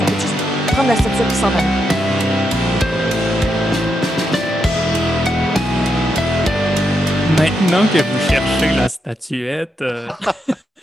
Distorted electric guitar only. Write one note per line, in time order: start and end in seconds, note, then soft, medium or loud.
0.07 0.36 G2 medium
0.07 0.37 D3 medium
0.07 0.38 G3 medium
0.07 0.38 B3 loud
0.07 0.39 D4 loud
0.37 0.67 G2 medium
0.37 0.68 D3 loud
0.37 0.68 G3 loud
0.37 0.69 B3 loud
0.37 0.69 D4 loud
0.68 0.97 G2 medium
0.68 0.97 D3 medium
0.68 0.98 G3 loud
0.68 0.98 B3 loud
0.68 0.98 D4 loud
0.98 1.27 C3 loud
0.98 1.28 G3 loud
0.98 1.29 C4 loud
0.98 1.30 E4 loud
1.28 1.57 C3 medium
1.28 1.58 G3 medium
1.28 1.59 C4 medium
1.28 1.60 E4 loud
1.58 1.88 C3 medium
1.58 1.88 G3 medium
1.58 1.89 C4 medium
1.58 1.90 E4 medium
1.89 2.18 C3 medium
1.89 2.19 G3 medium
1.89 2.19 C4 medium
1.89 2.21 E4 loud
2.19 2.49 C3 loud
2.19 2.50 G3 medium
2.19 2.50 C4 loud
2.19 2.52 E4 medium
2.50 2.79 C3 medium
2.50 2.80 G3 medium
2.50 2.80 C4 medium
2.50 2.82 E4 loud
2.81 3.09 A2 loud
2.81 3.11 E3 loud
2.81 3.11 A3 loud
2.81 3.11 C4 loud
2.81 3.13 E4 loud
3.10 3.40 A2 medium
3.10 3.42 E3 medium
3.10 3.41 A3 medium
3.10 3.42 C4 medium
3.10 3.43 E4 medium
3.41 3.71 A2 medium
3.41 3.72 E3 medium
3.41 3.72 A3 loud
3.41 3.73 C4 loud
3.41 3.73 E4 loud
3.72 4.01 A2 medium
3.72 4.02 E3 medium
3.72 4.02 A3 medium
3.72 4.03 C4 medium
3.72 4.03 E4 medium
4.02 4.31 A2 medium
4.02 4.32 E3 medium
4.02 4.32 A3 loud
4.02 4.33 C4 medium
4.02 4.34 E4 medium
4.33 4.62 A2 medium
4.33 4.62 E3 medium
4.33 4.62 A3 medium
4.33 4.62 C4 loud
4.33 4.63 E4 loud
4.63 4.92 E3 loud
4.63 4.93 G#3 loud
4.63 4.95 B3 loud
4.63 4.94 E4 loud
4.93 5.22 E3 medium
4.93 5.23 G#3 medium
4.93 5.25 B3 medium
4.93 5.24 E4 medium
5.24 5.53 E3 medium
5.24 5.54 G#3 medium
5.24 5.55 B3 medium
5.24 5.55 E4 medium
5.54 5.83 E3 medium
5.54 5.84 G#3 medium
5.54 5.85 B3 medium
5.54 5.85 E4 medium
5.84 6.13 E3 medium
5.84 6.14 G#3 medium
5.84 6.15 B3 medium
5.84 6.16 E4 medium
6.15 6.44 E3 medium
6.15 6.44 G#3 medium
6.15 6.45 B3 loud
6.15 6.45 E4 loud
6.45 6.74 G2 loud
6.45 6.75 D3 loud
6.45 6.77 G3 loud
6.45 6.76 B3 loud
6.45 6.77 D4 loud
6.75 7.05 G2 medium
6.75 7.06 D3 medium
6.75 7.07 G3 medium
6.75 7.07 B3 medium
6.75 7.07 D4 medium
7.06 7.35 G2 medium
7.06 7.36 D3 loud
7.06 7.36 G3 loud
7.06 7.37 B3 medium
7.06 7.37 D4 loud
7.36 7.66 G2 medium
7.36 7.67 D3 medium
7.36 7.67 G3 medium
7.36 7.68 B3 loud
7.36 7.68 D4 medium
7.67 7.96 G2 medium
7.67 7.97 D3 loud
7.67 7.97 G3 loud
7.67 7.98 B3 medium
7.67 7.98 D4 loud
7.97 8.26 G2 medium
7.97 8.27 D3 medium
7.97 8.27 G3 loud
7.97 8.27 B3 medium
7.97 8.27 D4 loud
8.27 8.56 C3 loud
8.27 8.57 G3 loud
8.27 8.58 C4 loud
8.27 8.59 E4 loud
8.57 8.87 C3 medium
8.57 8.88 G3 medium
8.57 8.88 C4 loud
8.57 8.88 E4 loud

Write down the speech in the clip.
On peut juste prendre la statuette et s'en aller. Il n'est pas là, la statue. Maintenant que vous cherchez la statuette, euh,